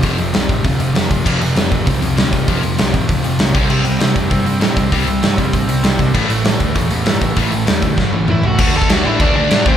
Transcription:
<<
  \new Staff \with { instrumentName = "Lead electric guitar" } { \time 4/4 \key f \lydian \tempo 4 = 196 r1 | r1 | r1 | r1 |
r1 | r1 | r2. <e' e''>8 <fis' fis''>8~ | <fis' fis''>8 <a' a''>8 <fis' fis''>8 <e' e''>8 <d' d''>8 <d' d''>4 <c' c''>8 | }
  \new Staff \with { instrumentName = "Distorted electric guitar" } { \clef bass \time 4/4 \key f \lydian <f, c f>8 <f, c f>8 <f, c f>8 <f, c f>8 <f, c f>8 <f, c f>8 <f, c f>8 <f, c f>8 | <f, c f>8 <f, c f>8 <f, c f>8 <f, c f>8 <f, c f>8 <f, c f>8 <f, c f>8 <f, c f>8 | <f, c f>8 <f, c f>8 <f, c f>8 <f, c f>8 <f, c f>8 <f, c f>8 <f, c f>8 <c g c'>8 | <c g c'>8 <c g c'>8 <c g c'>8 <c g c'>8 <c g c'>8 <c g c'>8 <c g c'>8 <c g c'>8 |
<c g c'>8 <c g c'>8 <c g c'>8 <c g c'>8 <c g c'>8 <c g c'>8 <c g c'>8 <c g c'>8 | <a, e a>8 <a, e a>8 <a, e a>8 <a, e a>8 <a, e a>8 <a, e a>8 <a, e a>8 <a, e a>8 | <a, e a>8 <a, e a>8 <a, e a>8 <a, e a>8 <a, e a>8 <a, e a>8 <a, e a>8 <a, e a>8 | <d a d'>4. <d a d'>4. <d a d'>8 <a, e a>8 | }
  \new Staff \with { instrumentName = "Distorted electric guitar" } { \clef bass \time 4/4 \key f \lydian <f, c f>8 <f, c>8 <f, c>8 <f, c>8 <f, c>8 <f, c>8 <f, c>8 <f, c>8 | <f, c f>8 <f, c>8 <f, c>8 <f, c>8 <f, c>8 <f, c>8 <f, c>8 <f, c>8 | <f, c f>8 <f, c>8 <f, c>8 <f, c>8 <f, c>8 <f, c>8 <f, c>8 <c g c'>8 | <c g c'>8 <c g>8 <c g>8 <c g>8 <c g>8 <c g>8 <c g>8 <c g>8 |
<c g c'>8 <c g>8 <c g>8 <c g>8 <c g>8 <c g>8 <c g>8 <c g>8 | <a, e a>8 <a, e>8 <a, e>8 <a, e>8 <a, e>8 <a, e>8 <a, e>8 <a, e>8 | <a, e a>8 <a, e>8 <a, e>8 <a, e>8 <a, e>8 <a, e>8 <a, e>8 <a, e>8 | <d a d'>8 <d a d'>8 <d a d'>8 <d a d'>8 <d a d'>8 <d a d'>8 <d a d'>8 <a, e a>8 | }
  \new Staff \with { instrumentName = "Overdriven electric guitar" } { \clef bass \time 4/4 \key f \lydian <f, c f>8 <f, c>8 <f, c>8 <f, c>8 <f, c>8 <f, c>8 <f, c>8 <f, c>8 | <f, c f>8 <f, c>8 <f, c>8 <f, c>8 <f, c>8 <f, c>8 <f, c>8 <f, c>8 | <f, c f>8 <f, c>8 <f, c>8 <f, c>8 <f, c>8 <f, c>8 <f, c>8 <c g c'>8 | <c g c'>8 <c g>8 <c g>8 <c g>8 <c g>8 <c g>8 <c g>8 <c g>8 |
<c g c'>8 <c g>8 <c g>8 <c g>8 <c g>8 <c g>8 <c g>8 <c g>8 | <a, e a>8 <a, e>8 <a, e>8 <a, e>8 <a, e>8 <a, e>8 <a, e>8 <a, e>8 | <a, e a>8 <a, e>8 <a, e>8 <a, e>8 <a, e>8 <a, e>8 <a, e>8 <a, e>8 | <d a d'>8 <d a d'>8 <d a d'>8 <d a d'>8 <d a d'>8 <d a d'>8 <d a d'>8 <a, e a>8 | }
  \new Staff \with { instrumentName = "Picked electric bass" } { \clef bass \time 4/4 \key f \lydian f,,8 f,,8 c,8 a,,8 d,8 f,,8 f,,8 f,,8 | f,,8 f,,8 f,,8 a,,8 c,8 c,8 d,8 f,,8 | f,,8 f,,8 c,8 a,,8 d,8 f,,8 b,,8 c,8 | c,8 c,8 c,8 f,8 g,,8 g,8 a,8 c,8 |
c,8 c,8 g,8 f,8 a,,8 c,8 c,8 c,8 | a,,8 a,,8 a,,8 d,8 e,,8 e,8 g,8 a,,8 | a,,8 a,,8 e,8 d,8 g,,8 a,,8 a,,8 a,,8 | d,4 d,8 a,8 d,8 d,8 a,8 a,,8 | }
  \new DrumStaff \with { instrumentName = "Drums" } \drummode { \time 4/4 <hho bd>8 hho8 <hho sn>8 <hho bd>8 <hho bd>8 hho8 <hho sn>8 <hho bd>8 | <cymc bd>8 hho8 <hho sn>8 <hho bd>8 <hho bd>8 hho8 <hho sn>8 <hho bd>8 | <hho bd>8 hho8 <hho sn>8 <hho bd>8 <hho bd>8 hho8 <hho sn>8 <hho bd>8 | cymc8 hho8 <hho sn>8 <hho bd>8 <hho bd>8 hho8 <hho sn>8 <hho bd>8 |
<hho bd>8 hho8 <hho sn>8 <hho bd>8 <hho bd>8 hho8 <hho sn>8 <hho bd>8 | <cymc bd>8 hho8 <hho sn>8 <hho bd>8 <hho bd>8 hho8 <hho sn>8 <hho bd>8 | <hho bd>8 hho8 <hho sn>8 <hho bd>8 <bd sn>8 tommh8 toml8 tomfh8 | <cymc bd>8. bd16 <cymc sn>4 <cymc bd>4 <cymc sn>8 bd8 | }
>>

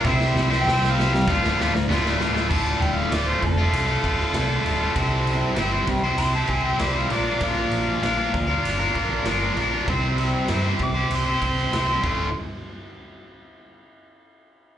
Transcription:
<<
  \new Staff \with { instrumentName = "Harmonica" } { \time 4/4 \key d \minor \tempo 4 = 97 e''4 g''8 f''4. r4 | a''8 g''16 f''16 d''16 c''16 a'8 a'2~ | a'4 r4 c'''16 a''16 gis''16 g''16 d''16 f''16 d''8 | f''2. r4 |
r4. d'''8 c'''2 | r1 | }
  \new Staff \with { instrumentName = "Overdriven electric guitar" } { \time 4/4 \key d \minor <c g c' e' g' c''>8. <c' e' g' c''>16 <c g c' e' g' c''>8 <c' e' g' c''>8 <d, d a f'>8 <a, d a f'>8 <d, a, d a f'>8 <a, d a f'>16 <d a f'>16 | <d, a, d a f'>4 <d, a, d a f'>16 <d a f'>8 <d a f'>8 <d a f'>16 <a, d a f'>8 <d, a, d a f'>16 <d a f'>16 <a, d a f'>16 <d a f'>16 | <c g c' e' g' c''>4 <c g c' e' g' c''>16 <c' e' g' c''>8 <c' e' g' c''>8 <c' e' g' c''>16 <c' e' g' c''>8 <c g c' e' g' c''>16 <c' e' g' c''>16 <bes, f bes d' f' bes'>16 <bes d' f' bes'>16 | <bes, f bes d' f' bes'>4 <bes, f bes d' f' bes'>16 <bes d' f' bes'>8 <bes d' f' bes'>8 <bes d' f' bes'>16 <bes d' f' bes'>8 <bes, f bes d' f' bes'>16 <bes d' f' bes'>16 <bes d' f' bes'>16 <bes d' f' bes'>16 |
<c g c' e' g' c''>4 <c g c' e' g' c''>16 <c' e' g' c''>8 <c' e' g' c''>8 <c' e' g' c''>16 <c' e' g' c''>8 <c g c' e' g' c''>16 <c' e' g' c''>16 <d, a, d a f'>8 | r1 | }
  \new Staff \with { instrumentName = "Picked electric bass" } { \clef bass \time 4/4 \key d \minor c,8 c,8 c,4 d,,8 d,,8 d,,8 d,,8 | d,,8 d,,8 d,,8 f,,8 c,8 d,,8 c,8 d,,8 | c,4 g,,8 c,8 c,8 c,8 c,8 bes,,8 | bes,,8 bes,,8 bes,,8 d,8 g,,8 bes,,8 g,,8 bes,,8 |
c,4 g,8 c,8 c,8 c,8 c,8 d,,8 | r1 | }
  \new DrumStaff \with { instrumentName = "Drums" } \drummode { \time 4/4 <bd sn>16 sn16 sn16 sn16 sn16 sn16 sn16 sn16 <bd sn>16 sn16 sn16 sn16 sn16 sn16 sn16 sn16 | <cymc bd>8 cymr8 <cymr sn>8 <bd cymr>8 cymr8 <bd cymr>16 sn16 <cymr sn>8 cymr8 | <bd cymr>8 cymr8 <cymr sn>8 <bd cymr>8 cymr8 <bd cymr>8 <cymr sn>8 cymr8 | <bd cymr>8 cymr8 <cymr sn>8 <bd cymr>8 cymr8 <bd cymr>8 <cymr sn>8 cymr8 |
<bd cymr>8 cymr8 <cymr sn>8 <bd cymr>8 cymr8 <bd cymr sn>16 sn16 <cymr sn>8 <cymc bd>8 | r4 r4 r4 r4 | }
>>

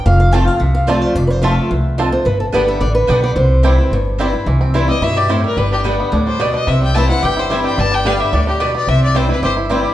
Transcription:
<<
  \new Staff \with { instrumentName = "Fiddle" } { \time 4/4 \key c \major \tempo 4 = 218 r1 | r1 | r1 | r1 |
r4. ees''8 e''8 d''8 c''8 bes'8 | b'8 g'8 r4. c''8 d''8 ees''8 | e''8 g''8 a''8 fis''8 g''8 c''8 e''8 g''8 | a''8 g''8 f''8 e''8 d''8 g'8 b'8 d''8 |
e''8 d''8 c''8 b'8 c''8 r4. | }
  \new Staff \with { instrumentName = "Steel-string acoustic guitar" } { \time 4/4 \key c \major f''8 f''8 g''8 f''4 f''8 d''8 c''8 | d''16. b'32 c''8 e''2 r8 c''8 | b'8 a'8 b'8 e''8 d''8 b'4 d''8 | c''2. r4 |
r1 | r1 | r1 | r1 |
r1 | }
  \new Staff \with { instrumentName = "Mandolin" } { \time 4/4 \key c \major r4 <c' f' c'' a''>8 r4. <c' f' c'' a''>8 r8 | r4 <c' f' c'' a''>8 r4. <c' f' c'' a''>8 r8 | r4 <b g' d'' g''>8 r4. <b g' d'' g''>8 r8 | r4 <c' e' c'' g''>8 r4. <c' e' c'' g''>8 r8 |
r4 <c' e' c'' g''>8 r4. <c' e' c'' g''>8 r8 | r4 <b g' d'' g''>8 r4. <b g' d'' g''>8 r8 | r4 <c' e' c'' g''>8 r4. <c' e' c'' g''>8 r8 | r4 <b g' d'' g''>8 r4. <b g' d'' g''>8 r8 |
r4 <c' e' c'' g''>8 r4. <c' e' c'' g''>8 r8 | }
  \new Staff \with { instrumentName = "Five-string banjo" } { \time 4/4 \key c \major r4 <a c' f'>8 r4. <a c' f'>8 r8 | r4 <a c' f'>8 r4. <a c' f'>8 r8 | r4 <g b d'>8 r4. <g b d'>8 r8 | r4 <g c' e'>8 r4. <g c' e'>8 r8 |
e8 c'8 e'8 g8 e'8 g'8 e'8 g8 | g8 d'8 g8 b8 d'8 g8 b8 d'8 | c'8 g8 c'8 e'8 g'8 e'8 g8 g'8 | g8 d'8 g8 g'8 g8 d'8 g'8 b8 |
c'4 c'8 e'8 g'8 e'8 g8 g'8 | }
  \new Staff \with { instrumentName = "Steel-string acoustic guitar" } { \clef bass \time 4/4 \key c \major << { r4 <f a c' f'>8 <c' f'>8 r4 <f a c' f'>4 | r4 <f a c' f'>4 r2 | r4 <d g b g'>4 r4 <d g b g'>4 | r4 <e g c' e'>8 <c' e'>8 r4 <e g c' e'>8 <c' e'>8 |
r4 <e g c' e'>8 <c' e'>8 r2 | r4 <d g b g'>4 r2 | r4 <e g c' e'>8 <c' e'>8 r4 <e g c' e'>4 | r4 <d g b g'>4 r2 |
r4 <e g c' e'>8 <c' e'>8 r4 <e g c' e'>4 | } \\ { f,2 c2 | f,2 e,4 f,4 | g,2 d2 | c2 g,2 |
c2 b,4 a,4 | g,2 a,4 b,4 | c2 g,2 | g,2 a,4 b,4 |
c2 g,2 | } >> }
  \new Staff \with { instrumentName = "Upright bass" } { \clef bass \time 4/4 \key c \major f,,2 c,2 | f,,2 c,2 | g,,4 g,,4 a,,4 b,,4 | c,2 g,,2 |
c,2 g,2 | g,,2 d,2 | c,2 g,,2 | g,,2 d,2 |
c,2 g,,2 | }
>>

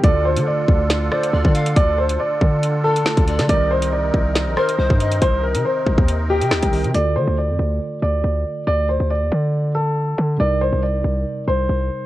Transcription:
<<
  \new Staff \with { instrumentName = "Pan flute" } { \time 4/4 \key d \phrygian \tempo 4 = 139 r2 r8 c''8 d''8 f''8 | r2 r8 a'4 d''8 | r2 r8 bes'8 c''8 ees''8 | r2 r8 g''4. |
r1 | r1 | r1 | }
  \new Staff \with { instrumentName = "Grand piano" } { \time 4/4 \key d \phrygian d''8 c''8 d''4. d''4. | d''8 c''8 d''4. a'4. | d''8 c''8 d''4. c''4. | c''8 bes'8 c''4. g'4. |
d''8 c''8 d''4. d''4. | d''8 c''8 d''4. a'4. | d''8 c''8 d''4. c''4. | }
  \new Staff \with { instrumentName = "Accordion" } { \time 4/4 \key d \phrygian <d d' f' a'>1~ | <d d' f' a'>1 | <c c' ees' bes'>1~ | <c c' ees' bes'>1 |
r1 | r1 | r1 | }
  \new Staff \with { instrumentName = "Tine electric piano" } { \time 4/4 \key d \phrygian <d a f' a'>1~ | <d a f' a'>2. <d a f' a'>4 | <ees c' g' bes'>1~ | <ees c' g' bes'>2.~ <ees c' g' bes'>8 <ees c' g' bes'>8 |
<d a f' a'>1~ | <d a f' a'>1 | <c g ees' bes'>1 | }
  \new Staff \with { instrumentName = "808-style bass" } { \clef bass \time 4/4 \key d \phrygian d,8. d8. d,4 r8 d,16 d8. | d,4 r8 d4.~ d16 d,8 d16 | c,4. c,8. bes,,16 r8 c,16 g,8. | c,8. c16 r8 c,16 ees,4 c16 ees,16 c,8 c16 |
d,8 d16 d,8 f,16 d,8 r8 d,8 d,8 r8 | d,8. d,8 ees,16 d2 d8 | c,8. c,8. c,8 r8 c,8 c,8 r8 | }
  \new DrumStaff \with { instrumentName = "Drums" } \drummode { \time 4/4 <hh bd>8. hh16 r8 bd8 <hh sn>8 ss16 hh16 r16 bd16 hh16 hh16 | <hh bd>8. hh16 r8 bd8 hh8. hh16 sn16 <hh bd>16 hh16 <hh sn>16 | <hh bd>8. hh16 r8 bd8 <hh sn>8 ss16 hh16 r16 bd16 hh16 hh16 | <hh bd>8. hh16 r8 bd16 bd16 hh8. hh16 <ss sn>16 <hh bd>16 hho16 hh16 |
hh4 r4 r4 r4 | r4 r4 r4 r4 | r4 r4 r4 r4 | }
>>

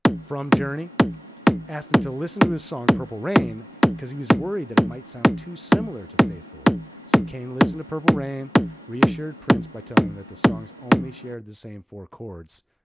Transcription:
\new DrumStaff \with { instrumentName = "Drums" } \drummode { \time 4/4 \tempo 4 = 127 bd4 bd4 bd4 bd4 | bd4 bd4 bd4 bd4 | bd4 bd4 bd4 bd4 | bd4 bd4 bd4 bd4 |
bd4 bd4 bd4 bd4 | bd4 bd4 bd4 bd4 | }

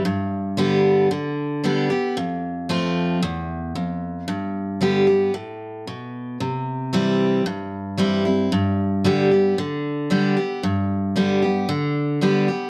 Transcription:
\new Staff \with { instrumentName = "Steel-string acoustic guitar" } { \time 4/4 \key g \major \tempo 4 = 113 << { r4 <d g b g'>4 r4 <d g b g'>8 <b g'>8 | r4 <f a c' f'>4 r2 | r4 <d g b g'>8 <b g'>8 r2 | r4 <e g c' e'>4 r4 <e g c' e'>8 <c' e'>8 |
r4 <d g b g'>8 <b g'>8 r4 <d g b g'>8 <b g'>8 | r4 <d g b g'>8 <b g'>8 r4 <d g b g'>8 <b g'>8 | } \\ { g,2 d2 | f,2 e,4 f,4 | g,2 a,4 b,4 | c2 g,2 |
g,2 d2 | g,2 d2 | } >> }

